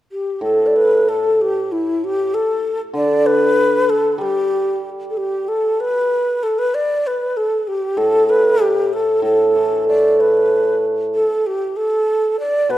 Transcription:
0.12 0.41 G4 medium
0.41 2.32 A2 soft
0.41 0.68 A4 medium
0.66 0.78 D5 soft
0.76 1.10 B4 medium
1.09 1.43 A4 medium
1.41 1.73 G4 medium
1.72 2.06 E4 medium
2.04 2.36 G4 medium
2.34 2.80 A4 medium
2.93 4.20 D3 medium
2.93 3.28 D5 medium
3.26 3.91 B4 medium
3.89 4.23 A4 medium
4.18 6.11 G3 medium
4.18 4.90 G4 medium
5.10 5.19 A4 medium
5.17 5.50 G4 medium
5.48 5.82 A4 medium
5.80 6.45 B4 medium
6.43 6.60 A4 medium
6.59 6.76 B4 medium
6.75 7.08 D5 medium
7.07 7.38 B4 medium
7.37 7.69 A4 medium
7.68 7.99 G4 medium
7.97 9.21 A2 medium
7.97 8.31 A4 medium
8.29 8.63 B4 medium
8.62 8.95 G4 medium
8.93 9.24 A4 medium
9.22 11.15 A2 medium
9.22 9.85 A4 medium
9.56 10.85 E3 soft
9.88 11.17 A3 soft
9.88 10.22 D5 medium
10.20 10.85 B4 medium
11.15 11.48 A4 medium
11.47 11.78 G4 medium
11.77 12.39 A4 medium
12.40 12.72 D5 medium
12.69 12.77 B2 medium
12.69 12.77 B4 medium

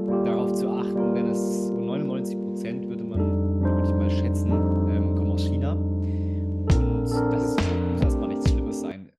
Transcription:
0.00 0.08 G3 medium
0.00 0.09 A#3 medium
0.00 0.11 F4 medium
0.00 3.19 A4 medium
0.08 0.92 G3 medium
0.08 0.93 A#3 medium
0.08 0.94 F4 medium
0.13 0.95 G4 medium
0.95 2.65 G3 medium
0.95 2.65 A#3 medium
0.95 2.66 F4 medium
1.00 2.67 A#4 medium
3.15 3.58 F2 medium
3.15 3.59 G3 medium
3.15 3.59 D4 medium
3.15 3.60 D#4 medium
3.20 3.60 A4 medium
3.60 4.45 F2 medium
3.60 4.46 G3 medium
3.60 4.46 D4 medium
3.60 4.47 D#4 medium
3.65 4.47 C5 medium
4.48 6.17 F2 medium
4.48 6.18 G3 medium
4.48 6.19 D4 medium
4.48 6.19 D#4 medium
4.53 6.20 A4 medium
6.68 7.45 A#1 medium
6.68 7.12 C4 medium
6.68 7.13 D4 medium
6.68 7.10 A4 medium
6.68 kick loud
6.68 closed hi-hat medium
6.73 7.13 A#4 medium
7.11 7.98 C4 medium
7.11 7.99 D4 medium
7.11 7.97 A4 medium
7.17 8.00 A#4 medium
7.58 7.96 F2 loud
7.58 snare loud
7.62 closed hi-hat medium
7.99 8.91 A3 medium
7.99 8.91 C4 medium
7.99 8.91 D4 medium
7.99 kick medium
8.04 8.91 G4 medium
8.46 kick medium
8.46 closed hi-hat medium

